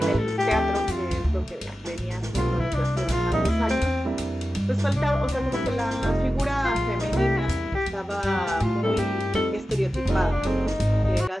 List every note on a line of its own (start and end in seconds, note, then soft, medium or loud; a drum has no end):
0.00 0.14 G2 medium
0.00 0.13 E3 medium
0.00 0.13 A3 medium
0.00 0.13 A#3 medium
0.00 0.13 C#4 medium
0.00 0.14 E4 medium
0.00 0.19 B4 medium
0.00 snare medium
0.00 ride medium
0.14 0.50 A2 medium
0.14 0.37 A4 medium
0.27 snare soft
0.38 0.92 G4 medium
0.38 snare soft
0.50 0.87 D2 medium
0.50 1.53 F3 medium
0.50 1.53 A3 medium
0.50 1.53 C4 medium
0.50 1.53 D4 medium
0.50 1.54 E5 medium
0.50 ride medium
0.74 snare soft
0.88 1.23 F2 loud
0.88 1.26 F4 medium
0.88 hi-hat pedal medium
0.88 ride medium
1.11 kick medium
1.11 ride medium
1.24 1.46 D2 loud
1.47 muted upright bass stroke soft
1.47 ride soft
1.61 1.97 G1 medium
1.61 ride medium
1.85 snare soft
1.97 2.34 A1 medium
1.97 ride medium
2.10 snare soft
2.22 snare soft
2.34 2.70 B1 loud
2.34 2.56 G3 medium
2.34 2.56 A3 medium
2.34 2.56 B3 medium
2.34 2.56 D4 medium
2.34 2.56 F4 medium
2.34 2.61 F4 medium
2.34 hi-hat pedal medium
2.34 ride medium
2.58 2.76 E4 loud
2.58 kick medium
2.71 3.07 C2 medium
2.71 2.96 D4 medium
2.71 ride medium
2.84 snare soft
2.96 3.13 E4 medium
2.96 snare soft
3.08 3.44 A#1 loud
3.08 3.32 F4 loud
3.08 snare soft
3.08 hi-hat pedal medium
3.08 ride medium
3.31 3.44 G3 medium
3.31 3.44 A#3 medium
3.31 3.44 C4 medium
3.31 3.45 D4 medium
3.31 3.50 D#4 medium
3.31 3.45 E4 medium
3.31 kick medium
3.31 ride soft
3.45 3.80 D2 loud
3.45 ride medium
3.49 3.70 E4 medium
3.68 4.03 C4 loud
3.68 snare medium
3.81 4.17 E2 medium
3.81 ride medium
4.05 4.53 G3 medium
4.05 4.53 A#3 medium
4.05 4.53 C4 medium
4.05 4.53 D4 medium
4.05 4.53 E4 medium
4.18 4.54 F2 loud
4.18 hi-hat pedal medium
4.18 ride medium
4.41 ride medium
4.55 4.90 G2 loud
4.55 ride medium
4.78 snare soft
4.91 5.27 C2 medium
4.91 ride medium
4.95 5.33 D4 medium
5.28 5.40 D2 medium
5.28 hi-hat pedal medium
5.28 ride medium
5.32 5.53 C4 medium
5.40 5.52 C2 soft
5.52 5.64 A#1 medium
5.52 5.64 G3 medium
5.52 5.65 A#3 medium
5.52 5.65 C4 medium
5.52 5.65 D4 medium
5.52 5.69 E4 medium
5.52 5.65 E4 medium
5.52 snare soft
5.52 ride soft
5.64 6.01 G1 medium
5.64 6.08 C4 medium
5.64 ride medium
5.78 snare soft
5.90 snare soft
6.02 6.38 F1 medium
6.02 7.05 G3 medium
6.02 7.05 A3 medium
6.02 7.05 C4 medium
6.02 7.05 D#4 medium
6.02 7.05 F4 medium
6.02 ride medium
6.06 6.27 D#4 medium
6.38 6.74 A1 medium
6.38 hi-hat pedal medium
6.38 ride medium
6.64 6.98 F4 loud
6.75 7.11 A#1 medium
6.75 ride medium
6.99 7.18 D#4 medium
6.99 snare medium
7.11 7.47 C2 medium
7.11 7.67 G3 medium
7.11 7.68 A#3 medium
7.11 7.68 C4 medium
7.11 7.68 D4 medium
7.11 7.68 E4 medium
7.11 ride medium
7.17 7.39 G4 loud
7.38 7.74 E4 medium
7.48 7.70 E2 loud
7.48 hi-hat pedal medium
7.48 ride medium
7.72 7.86 G4 medium
7.72 muted upright bass stroke soft
7.72 kick medium
7.86 8.22 F2 medium
7.86 ride medium
8.09 snare soft
8.23 8.35 G2 medium
8.23 8.64 G4 medium
8.23 ride medium
8.35 8.48 F2 medium
8.46 8.59 D2 medium
8.46 snare soft
8.60 8.96 A2 loud
8.60 8.82 F4 medium
8.60 ride medium
8.83 9.31 G3 medium
8.83 9.31 A#3 medium
8.83 9.31 C4 medium
8.83 9.31 D4 medium
8.83 9.32 E4 medium
8.83 9.00 A4 loud
8.97 9.32 G2 medium
8.97 9.34 G4 medium
8.97 hi-hat pedal medium
8.97 ride medium
9.20 ride soft
9.33 9.55 F2 medium
9.33 9.55 G3 medium
9.33 9.55 A3 medium
9.33 9.55 C4 medium
9.33 9.55 D#4 medium
9.33 9.55 F4 medium
9.33 9.48 A4 loud
9.33 ride medium
9.57 muted upright bass stroke soft
9.69 9.91 C2 loud
9.69 hi-hat pedal medium
9.69 ride medium
9.93 10.11 C4 medium
9.93 muted upright bass stroke soft
9.93 kick soft
9.93 ride soft
10.05 10.42 F1 medium
10.05 10.28 G3 medium
10.05 10.29 A3 medium
10.05 10.29 C4 medium
10.05 10.29 D#4 medium
10.05 ride medium
10.10 10.33 D#4 medium
10.10 10.29 F4 medium
10.32 10.48 D4 loud
10.43 10.79 F#1 medium
10.43 10.65 F#3 medium
10.43 10.65 A3 medium
10.43 10.65 C4 medium
10.43 10.69 C4 medium
10.43 10.66 D#4 medium
10.43 10.66 G#4 medium
10.43 ride medium
10.67 11.04 D#4 medium
10.67 snare soft
10.80 11.15 G#1 loud
10.80 hi-hat pedal soft
10.80 ride medium
11.03 11.22 D#4 medium
11.03 kick soft
11.16 11.27 A1 medium
11.16 hi-hat pedal medium
11.16 ride medium
11.21 11.27 F#4 loud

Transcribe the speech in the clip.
en el teatro, que es lo que venía haciendo desde hace bastantes años, pues faltaba, o sea, como que la figura femenina estaba muy estereotipada, ¿no? Como que era